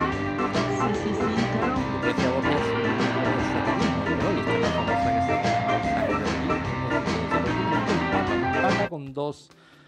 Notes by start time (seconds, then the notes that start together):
Already playing: F2 C3
0.00 G4
0.12 G1 G2 D3, kick, closed hi-hat
0.38 G1 G2 D3 B3 F4 A4, closed hi-hat
0.53 B1 G2 D3 E4, snare, closed hi-hat
0.67 G4
0.79 B1 G2 D3 B3 F4 A4, closed hi-hat
0.94 F1 G2 E3, kick, closed hi-hat
1.20 F1 G2 E3 B3 F4 G4 A4, kick, closed hi-hat
1.35 B1 G2 D3 G4, snare, closed hi-hat
1.61 D2 G2 D3 B3 F4 A4, closed hi-hat
1.76 C2 C3 G3, kick, closed hi-hat
2.02 C3 G3 D4 E4 A#4, closed hi-hat
2.16 F2 C3 G3, snare, closed hi-hat
2.42 F2 C3 G3 D4 E4 A#4, closed hi-hat
2.46 G4 A#4
2.57 A2 C3 A3, kick, closed hi-hat
2.61 G4 A#4
2.75 G4 A#4
2.83 A2 C3 A3 D4 E4 A4, closed hi-hat
2.88 E4 G4
2.98 A#2 C3 G3 E4 G4, snare, closed hi-hat
3.15 E4 G4
3.24 A#2 C3 G3 D4 E4 A#4, kick, closed hi-hat
3.28 C4 D#4
3.39 C2 C3 G3 C4 D#4, kick, closed hi-hat
3.54 C4 D#4
3.65 C2 C3 G3 C4 D4 E4 G4, closed hi-hat
3.79 E2 C3 G3, snare, closed hi-hat
4.05 E2 C3 G3 D4 E4 A#4, closed hi-hat
4.20 A#1 C3 A3 D#4, kick, closed hi-hat
4.36 G4
4.47 A#1 C3 A3 D4 E4 A#4, closed hi-hat
4.61 E2 C3 G3 D#5, snare, closed hi-hat
4.78 A#5
4.86 G2 C3 G3 D4 E4 A#4, kick, closed hi-hat
4.91 F5
5.01 F1 F2 C3, kick, closed hi-hat
5.27 F2 C3 D#4 G4 A4, closed hi-hat
5.42 A#1 F2 C3, snare, closed hi-hat
5.68 A#1 F2 C3 D#4 G4 C5, closed hi-hat
5.83 D2 F2 D3, kick, snare, closed hi-hat
6.09 D2 F2 D3 D#4 G4 A4, closed hi-hat
6.24 D#2 F2 C3, snare, closed hi-hat
6.49 D#2 F2 C3 D#4 G4 A4, kick, closed hi-hat
6.64 C2 C3 G3, kick, closed hi-hat
6.90 C2 C3 G3 D4 E4 A#4, closed hi-hat
7.04 E2 C3 G3, snare, closed hi-hat
7.31 E2 C3 G3 D4 E4 A4, closed hi-hat
7.46 A#1 C3 A3 D#4, kick, snare, closed hi-hat
7.71 A#1 C3 A3 D4 E4 A#4, closed hi-hat
7.76 C4
7.86 E2 C3 G3 D#4, snare, closed hi-hat
8.01 G4
8.12 G2 C3 G3 D4 E4 F#4 A#4, kick, closed hi-hat
8.26 F1 F2 C3 F4, kick, closed hi-hat
8.43 G4
8.53 F2 C3 D#4 G4 A4 C5, closed hi-hat
8.67 A#1 F2 C3 G4, snare, closed hi-hat
8.84 C5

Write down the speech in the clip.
Sí, sí, sí, claro. Lu- Lucrecia Borgia es un icono del satanismo y por hoy esta es la famosa que se bañaba en sangre de vírgenes y todo eso. Pero tú imagínate el Papa, un Papa con dos,